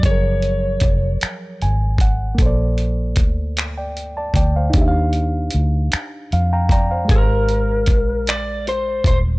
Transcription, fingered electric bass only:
X:1
M:6/8
L:1/8
Q:3/8=51
K:Bb
V:1 name="Fingered electric bass" clef=bass
_G,,,2 F,,, z _A,,,2 | B,,,2 D,,3 D,, | E,,2 D,, z F,,2 | _A,,,2 B,,,3 E,,, |]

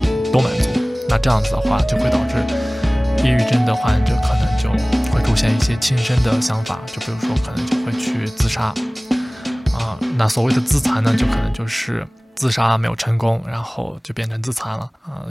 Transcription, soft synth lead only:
X:1
M:4/4
L:1/8
Q:"Swing 16ths" 1/4=86
K:F#dor
V:1 name="Soft synth lead"
A B2 c2 d e c- | c e f3 z3 | z8 | z8 |
z8 |]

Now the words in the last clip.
都满足。那这样子的话，就会导致抑郁症的患者可能就会出现一些轻生的想法，就比如说可能就会去自杀啊。那所谓的自残呢，就可能就是。自杀没有成功，然后就变成自残了啊。